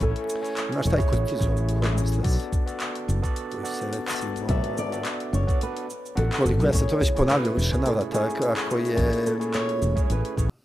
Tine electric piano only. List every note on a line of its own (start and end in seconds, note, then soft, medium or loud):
0.00 0.39 A3 medium
0.00 0.39 C#4 medium
0.00 0.39 E4 medium
0.00 0.40 C#5 loud
0.00 0.40 G#5 medium
0.41 0.95 A3 medium
0.41 0.95 C#4 medium
0.41 0.95 E4 medium
0.41 0.96 C#5 medium
0.41 0.95 G#5 medium
0.97 1.36 A3 medium
0.97 1.37 C#4 medium
0.97 1.37 E4 medium
0.97 1.37 G#4 medium
0.97 1.37 C#5 loud
1.38 1.79 A3 medium
1.38 1.79 C#4 medium
1.38 1.80 E4 medium
1.38 1.80 G#4 medium
1.38 1.80 C#5 medium
1.83 2.21 A3 medium
1.83 2.21 C#4 medium
1.83 2.21 E4 medium
1.83 2.22 G#4 medium
1.83 2.22 C#5 medium
2.23 2.64 B3 medium
2.23 2.64 D4 medium
2.23 2.64 F#4 medium
2.23 2.64 A4 medium
2.23 2.64 D5 loud
2.66 3.19 B3 medium
2.66 3.20 D4 medium
2.66 3.20 F#4 medium
2.66 3.20 A4 medium
2.66 3.20 D5 medium
3.22 3.61 B3 medium
3.22 3.61 D4 medium
3.22 3.61 F#4 medium
3.22 3.61 A4 medium
3.22 3.62 D5 loud
3.63 4.04 B3 medium
3.63 4.04 D4 medium
3.63 4.04 F#4 medium
3.63 4.04 A4 medium
3.63 4.05 D5 medium
4.06 4.45 B3 medium
4.06 4.45 D4 medium
4.06 4.46 F#4 medium
4.06 4.46 A4 medium
4.06 4.46 D5 medium
4.48 4.88 B3 medium
4.48 4.88 D4 medium
4.48 4.89 F#4 medium
4.48 4.89 A4 medium
4.48 4.89 D5 loud
4.91 5.44 B3 medium
4.91 5.44 D4 medium
4.91 5.45 F#4 medium
4.91 5.45 A4 medium
4.91 5.45 D5 medium
5.47 5.85 B3 medium
5.47 5.86 D4 medium
5.47 5.86 F#4 medium
5.47 5.86 A4 medium
5.47 5.86 D5 loud
6.15 6.69 B3 medium
6.15 6.69 D4 medium
6.15 6.69 F#4 medium
6.15 6.70 A4 medium
6.15 6.70 F#5 loud
6.71 7.12 A3 medium
6.71 7.12 C#4 medium
6.71 7.13 E4 medium
6.71 7.13 G#4 medium
6.71 7.13 C#5 loud
7.14 7.68 A3 medium
7.14 7.68 C#4 medium
7.14 7.68 E4 medium
7.14 7.68 G#4 medium
7.14 7.69 C#5 medium
7.71 8.10 A3 medium
7.71 8.10 C#4 medium
7.71 8.10 E4 medium
7.71 8.10 G#4 medium
7.71 8.10 C#5 loud
8.12 8.52 A3 medium
8.12 8.52 C#4 medium
8.12 8.53 E4 medium
8.12 8.53 G#4 medium
8.12 8.53 C#5 medium
8.55 8.94 A3 medium
8.55 8.94 C#4 medium
8.55 8.94 E4 medium
8.55 8.94 G#4 medium
8.55 8.94 C#5 medium
8.95 9.36 A3 medium
8.95 9.36 C#4 medium
8.95 9.37 E4 medium
8.95 9.37 G#4 medium
8.95 9.37 C#5 loud
9.39 9.92 A3 medium
9.39 9.93 C#4 medium
9.39 9.93 E4 medium
9.39 9.93 G#4 medium
9.39 9.93 C#5 medium
9.95 10.34 A3 medium
9.95 10.34 C#4 medium
9.95 10.34 E4 medium
9.95 10.34 G#4 medium
9.95 10.34 C#5 loud
10.37 10.50 A3 medium
10.37 10.50 C#4 medium
10.37 10.50 E4 medium
10.37 10.50 G#4 medium
10.37 10.50 C#5 medium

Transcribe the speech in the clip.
imaš taj kortizol, hormon stresa, koji se recimo, ukoliko, ja sam to već ponavljao više navrata, ako je, mm,